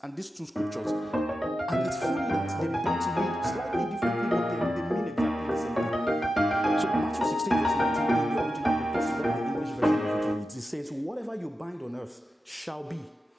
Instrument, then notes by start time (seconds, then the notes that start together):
honky-tonk piano
0.56 G#2
0.85 D#3 C4 G#4
1.13 D#2 C5
1.29 C#5
1.42 D#3 C4 G#4 D#5
1.59 F5
1.72 C3 E5
1.87 F5
2.01 E3 C4 A#4 G5
2.17 F5
2.30 G2 G5
2.59 E3 C4 A#4
2.74 G#5
2.86 F2 A#5
3.16 F3 C4 G#4 G#5
3.44 C2
3.73 F3 C4 G#4 G5
4.02 A#2 F5
4.31 F3 A#3 G#4 D#5
4.61 F2 D5
4.90 F3 A#3 G#4
5.18 D#2
5.49 D#3 A#3 G4
5.76 A#2 C#5
5.93 D#5
6.07 D#3 A#3 G4 F5
6.22 G5
6.36 G#2 F5
6.51 G5
6.64 D#3 C4 G#4 G#5
6.93 D#2
7.21 D#3 C4 G#4 A#5
7.51 D#2 G#5
7.65 A#5
7.80 D#3 C#4 A#4 G5
7.96 F5
8.09 A#2 G5
8.37 D#3 C#4 A#4 G#5
8.65 D#2 G5
8.94 D#3 C#4 A#4 F5
9.24 A#2 G5
9.54 D#3 C#4 A#4
9.82 G#2 D#3 C4 D#4 G#4 C5 C6